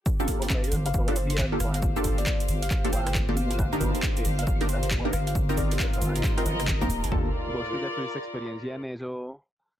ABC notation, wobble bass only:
X:1
M:4/4
L:1/16
Q:"Swing 16ths" 1/4=136
K:Gm
V:1 name="Wobble bass" clef=bass
z6 G,,,2 G,,,6 G,,,2- | G,,,4 z2 G,,,2 z2 G,,,3 G,,,3- | G,,,3 z3 G,,,2 G,,,6 G,,,2- | G,,,4 z2 G,,,2 z2 G,,,3 C,, D,,, G,,, |
G,,,2 z12 z2 |]